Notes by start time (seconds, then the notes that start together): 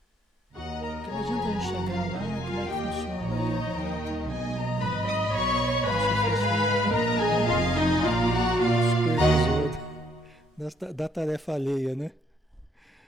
0.55 D#2 F#4 D#5 F#5 A#5
0.82 A#4 A#5
1.08 F1 F2 G#4 C#5 G#5
1.38 B4
1.63 F#1 F#2 F#4 A#4 F#5
1.90 F4 F5
2.16 F1 F2 D#4 A#4 D#5 G#5
2.43 F4 F5
2.68 D#2 G4 D#5 G5
2.94 G4 G5
3.21 A#1 A#2 D#4 C#5 D#5 A#5
3.75 D#2 D#3 A#4 G5
4.03 G5
4.28 B1 B2 D#5 G#5
4.56 A#5
4.81 G#1 G#2 B4 D#5 B5
5.07 D#5 D#6
5.33 B1 B2 C#5 C#6
5.86 G#1 G#2 B4 F5 G#5 B5
6.25 A#4 A#5
6.38 G#2 G#3 B4 F5 G#5 B5
6.66 F5
6.92 A#1 A#2 A#4 D#5 A#5
7.20 G#4 G#5
7.47 F1 F2 F4 F5 G#5
7.76 D#4 D#5
8.03 A#1 A#2 F4 D5 F5 A#5
8.32 F#4 F#5
8.61 A#2 A#3 F4 D5 F5
9.19 D#2 D#3 F#4 D#5 F#5 A#5